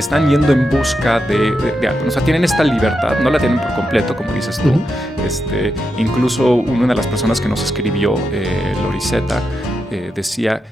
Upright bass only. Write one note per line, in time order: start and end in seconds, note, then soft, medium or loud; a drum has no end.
0.10 0.39 F#2 medium
0.39 0.69 E2 medium
0.69 0.98 C#2 medium
0.99 1.28 A#1 medium
1.29 1.58 F1 medium
1.59 1.87 A1 medium
1.88 2.18 C#2 medium
2.18 2.34 C2 medium
2.35 muted upright bass stroke soft
2.48 2.77 A#1 medium
2.79 3.08 F2 medium
3.08 3.37 C#2 medium
3.37 3.67 F#2 medium
3.68 3.97 F2 medium
3.97 4.14 G#2 medium
4.15 muted upright bass stroke soft
4.28 4.56 A#2 medium
4.57 4.73 F2 medium
4.74 muted upright bass stroke soft
4.88 5.11 D#2 medium
5.17 5.42 F1 medium
5.46 5.72 F#1 medium
5.76 6.01 G#1 medium
6.06 6.54 A#1 medium
6.65 6.91 A#1 medium
6.96 7.21 G#1 medium
7.25 7.73 F#1 medium
7.85 8.33 C#2 medium
8.44 8.92 F1 medium
9.04 9.52 C2 medium
9.64 9.80 A#1 medium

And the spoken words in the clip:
están yendo en busca de, algo. O sea, tienen esta libertad, no la tienen por completo, como dices tú. este, incluso una de las personas que nos escribió, eh, Loriseta, eh, decía,